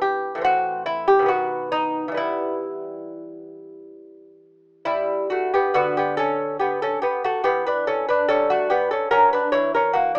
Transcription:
0.00 0.34 E2 medium
0.00 0.36 E3 medium
0.00 0.37 B3 medium
0.00 0.42 G4 loud
0.35 1.19 A2 medium
0.35 1.22 E3 medium
0.41 1.25 C4 medium
0.41 0.85 F#4 loud
0.86 1.07 E4 loud
1.08 1.29 G4 loud
1.19 2.10 B2 medium
1.19 2.08 D#3 medium
1.26 2.13 B3 medium
1.26 1.70 F#4 medium
1.72 2.15 D#4 loud
2.08 5.66 E3 medium
2.08 4.85 G3 medium
2.14 5.54 B3 medium
2.14 4.82 E4 medium
4.85 5.28 G3 medium
4.85 5.28 E4 loud
5.30 5.52 A3 medium
5.30 5.52 F#4 medium
5.54 5.74 B3 medium
5.54 5.75 G4 medium
5.74 6.96 D3 medium
5.74 5.95 B3 medium
5.74 5.96 F#4 loud
5.97 6.17 B3 medium
5.97 6.17 G4 medium
6.17 6.57 C#4 medium
6.17 6.58 A4 loud
6.59 6.80 B3 medium
6.59 6.80 G4 medium
6.82 7.01 C#4 medium
6.82 7.01 A4 medium
7.02 7.22 B3 medium
7.02 7.23 G4 medium
7.24 7.44 A3 medium
7.24 7.45 F#4 medium
7.44 8.05 E3 medium
7.44 7.64 B3 medium
7.44 7.65 G4 loud
7.67 7.86 D4 medium
7.67 7.87 B4 medium
7.87 8.07 C#4 medium
7.87 8.08 A4 medium
8.08 8.29 D4 medium
8.08 8.28 B4 medium
8.29 8.88 G3 medium
8.29 8.49 C#4 medium
8.29 8.50 A4 loud
8.50 8.70 A3 medium
8.50 8.71 F#4 medium
8.70 8.90 B3 medium
8.70 8.90 G4 medium
8.91 9.11 C#4 medium
8.91 9.11 A4 medium
9.11 9.41 F#3 medium
9.11 9.31 C#4 medium
9.11 9.32 A#4 loud
9.33 9.53 D4 medium
9.33 9.52 B4 medium
9.52 10.19 E3 medium
9.52 9.73 E4 medium
9.52 9.74 C#5 medium
9.75 9.94 C#4 medium
9.75 9.95 A#4 medium
9.93 10.14 A#3 medium
9.93 10.14 F#4 medium
10.15 10.19 D4 medium

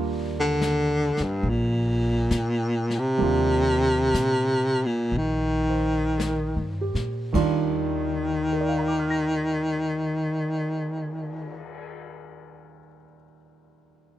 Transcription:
0.00 1.14 D#2 medium
0.00 3.16 G3 soft
0.00 3.18 A#3 soft
0.00 3.19 D4 soft
0.00 3.21 F4 medium
0.40 1.25 D3 medium
0.62 snare soft
0.62 hi-hat pedal soft
1.17 muted upright bass stroke soft
1.17 snare soft
1.23 1.51 G2 medium
1.43 2.26 A#1 medium
1.43 brush sweep soft
1.50 3.01 A#2 medium
2.31 3.16 A#2 medium
2.31 snare soft
2.31 hi-hat pedal soft
2.90 snare soft
2.99 4.87 C3 medium
3.18 4.10 D#2 medium
3.18 7.33 G3 soft
3.18 7.33 A#3 soft
3.18 7.34 D4 soft
3.18 brush sweep soft
3.23 7.34 F4 soft
4.14 5.08 A#2 medium
4.14 snare soft
4.14 hi-hat pedal soft
4.86 5.19 A#2 medium
5.12 6.52 A#1 medium
5.12 brush sweep soft
5.17 7.00 D#3 medium
5.69 6.46 C5 soft
6.18 7.11 A#4 soft
6.18 snare soft
6.18 hi-hat pedal soft
6.56 6.92 G2 soft
6.81 7.63 G4 soft
6.95 7.31 A#2 soft
6.95 snare soft
7.33 11.62 D#2 soft
7.33 11.60 D#2 medium
7.33 11.63 D#3 soft
7.33 11.64 G3 soft
7.33 11.65 D4 soft
7.33 11.65 F4 medium
7.33 kick soft
7.33 crash soft
7.38 11.63 D#3 medium
8.17 cymbal swell soft
8.53 12.78 A#4 soft
8.61 12.86 D5 soft
8.69 12.94 F5 soft
8.78 13.04 A#5 soft
8.88 13.13 D6 soft
8.99 13.25 F6 soft
9.10 13.36 A#6 soft

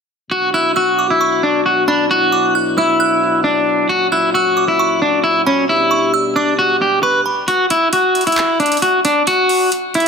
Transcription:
0.31 3.86 B2 medium
0.31 5.65 F#3 medium
0.31 3.86 D4 medium
0.31 2.09 F#4 medium
0.31 0.49 F#4 loud
0.54 0.71 E4 loud
0.54 0.75 F#6 medium
0.76 1.09 F#4 medium
0.76 0.97 E6 medium
0.99 1.20 D6 medium
1.10 1.41 E4 medium
1.21 1.84 C#6 medium
1.43 1.61 D4 medium
1.66 1.83 F#4 medium
1.88 2.05 D4 medium
1.88 2.09 B5 medium
2.11 3.88 E4 medium
2.11 2.53 F#4 loud
2.32 2.54 D6 medium
2.55 2.76 F#6 medium
2.78 3.41 E4 medium
2.78 2.99 E6 medium
3.00 3.42 F#6 loud
3.44 3.87 D4 medium
3.89 5.67 A#2 medium
3.89 5.67 C#4 medium
3.89 4.07 F#4 loud
3.89 5.67 F#4 medium
4.12 4.29 E4 medium
4.12 4.33 F#6 medium
4.34 4.67 F#4 medium
4.34 4.56 E6 medium
4.57 4.78 D6 medium
4.68 4.99 E4 medium
4.79 5.42 C#6 medium
5.02 5.19 D4 medium
5.24 5.41 E4 medium
5.46 5.64 C#4 medium
5.46 5.68 B5 medium
5.69 7.46 B2 medium
5.69 7.46 G3 medium
5.69 7.46 D4 medium
5.69 6.11 E4 loud
5.69 7.46 G4 medium
5.91 6.12 C#6 medium
6.14 6.35 E6 medium
6.36 6.53 D4 medium
6.36 6.99 D6 medium
6.59 6.76 F#4 medium
6.82 6.98 G4 medium
7.03 7.20 B4 medium
7.03 7.24 C#6 medium
7.26 7.47 B5 medium
7.48 7.65 F#4 loud
7.48 closed hi-hat medium
7.70 7.88 E4 loud
7.70 closed hi-hat medium
7.93 8.25 F#4 medium
7.93 closed hi-hat medium
8.15 closed hi-hat soft
8.21 closed hi-hat medium
8.27 8.58 E4 medium
8.27 closed hi-hat medium
8.32 closed hi-hat medium
8.38 clap loud
8.38 closed hi-hat medium
8.60 8.77 D4 medium
8.60 closed hi-hat soft
8.66 closed hi-hat medium
8.72 closed hi-hat medium
8.77 closed hi-hat medium
8.82 8.99 F#4 medium
8.82 closed hi-hat medium
9.05 9.22 D4 medium
9.05 closed hi-hat medium
9.27 9.69 F#4 loud
9.27 closed hi-hat medium
9.49 open hi-hat medium
9.72 closed hi-hat medium
9.94 10.07 E4 medium
9.94 closed hi-hat soft
10.00 closed hi-hat medium

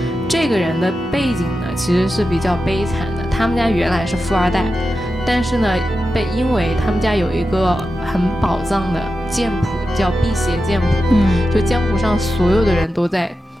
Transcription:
0.00 1.05 B3 soft
0.00 1.06 E4 soft
0.00 1.56 F#4 medium
0.09 1.07 F#2 medium
1.11 2.06 B1 medium
1.11 2.06 B2 medium
1.11 2.07 B3 soft
1.11 2.06 D#4 soft
2.10 3.97 E1 medium
2.10 3.97 E2 medium
2.10 3.97 G4 loud
2.33 2.54 E4 soft
2.58 2.79 B3 medium
2.80 3.02 E4 medium
3.05 3.27 G3 medium
3.30 3.51 E4 medium
3.56 3.76 B3 medium
3.79 3.98 E4 medium
4.03 4.93 E1 medium
4.03 4.93 E2 medium
4.03 4.22 C5 medium
4.27 4.47 F#4 medium
4.27 4.46 B4 medium
4.49 4.69 A3 soft
4.49 4.68 A4 medium
4.72 4.92 F#4 medium
4.72 4.92 C5 medium
4.96 7.71 D#1 medium
4.96 7.71 D#2 medium
4.96 5.86 B4 medium
5.19 5.39 F#4 medium
5.42 5.63 B3 medium
5.66 5.86 F#4 medium
5.88 6.09 A3 medium
5.88 5.94 A4 medium
5.96 6.01 B4 medium
6.03 6.57 A4 medium
6.12 6.32 F#4 medium
6.34 6.55 B3 medium
6.59 6.79 F#4 medium
6.59 6.78 G4 medium
6.82 7.02 A3 medium
6.82 7.05 F#4 medium
7.07 7.26 F#4 medium
7.30 7.50 B3 medium
7.52 7.71 F#4 medium
7.75 9.58 E1 medium
7.75 9.58 E2 medium
7.75 9.58 G4 loud
7.98 8.19 E4 medium
8.23 8.43 B3 medium
8.45 8.66 E4 medium
8.69 8.89 G3 medium
8.92 9.12 E4 medium
9.16 9.37 B3 medium
9.40 9.59 E4 medium
9.64 10.53 D#1 medium
9.64 10.53 D#2 medium
9.64 9.83 B4 medium
9.87 10.07 F#4 medium
9.87 10.06 C5 medium
10.11 10.31 B3 medium
10.11 10.30 A4 loud
10.35 10.53 F#4 medium
10.35 10.53 B4 loud
10.57 12.84 E1 medium
10.57 12.84 E2 medium
10.57 10.75 A4 loud
10.80 11.00 G4 medium
10.80 10.99 C5 loud
11.03 11.23 B3 medium
11.03 11.22 B4 loud
11.25 11.45 G4 medium
11.25 11.44 A4 loud
11.49 11.68 G3 medium
11.49 11.67 G4 loud
11.71 11.91 G4 medium
11.71 11.90 B4 loud
11.94 12.14 B3 medium
11.94 12.33 C5 loud
12.16 12.36 G4 medium
12.40 12.60 G3 medium
12.40 12.59 B4 loud
12.64 12.83 G4 medium
12.64 12.82 C5 loud

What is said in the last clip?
这个人的背景呢，其实是比较悲惨的。他们家原来是富二代，但是呢，被因为他们家有一个很宝藏的剑谱，叫辟邪剑谱，嗯就江湖上所有的人都在